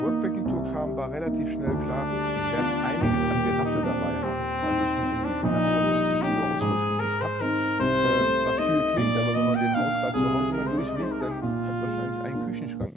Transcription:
Already playing: G1 G2 G3 A#3 D#4
0.06 A#3
0.45 C2
0.85 G3
1.26 A#3 D#4
1.66 D2 D4
2.10 G3
2.58 B3 F4
3.01 D#1 D#2 G4
3.44 G3
3.65 D#4
3.83 C4 D4
4.23 G3 C4
4.63 D#4
5.03 C4
5.24 D4
5.43 A#1 A#2 D#4
5.83 G3
6.22 C#4 D#4 G4
6.60 G#2 G#4
7.00 G#3 A#4
7.21 C5
7.41 C4 D#4 A#4
7.79 C2 C3 C5
8.20 A3
8.58 A3 D#4 D#5
8.97 A#2 D5
9.35 A#3 D#5
9.55 G5
9.74 A#3 D4 F5
10.14 C2 C3 G#4
10.52 A#4
10.57 G#3
10.67 C5
10.78 D5
10.88 D#5
10.96 G#3 D#4 D5
11.03 C5
11.11 A#4
11.21 G#4
11.31 G4
11.42 A#2 F4
11.86 G#3
12.34 A#3 D4
12.80 D#1 D#2 D#4

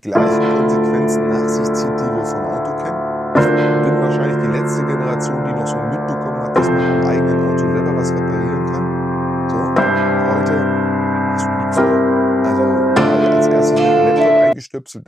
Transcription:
0.15 D2 A2 E4 F4 A4 D5
3.35 D2 D3 D4 F4 A#4 C5
6.56 F2 C3 C4 F4 A4 C5
9.76 C2 G2 C4 E4 G4 C5
11.77 C4 E4 G4 A#4
12.58 C5
12.96 D2 A2 D3 F3 A3 D4 E4 F4 A4 D5 E5
13.76 D3 F3 A3 D4 A4 F5
14.16 A3 D4 E4 A4 E5

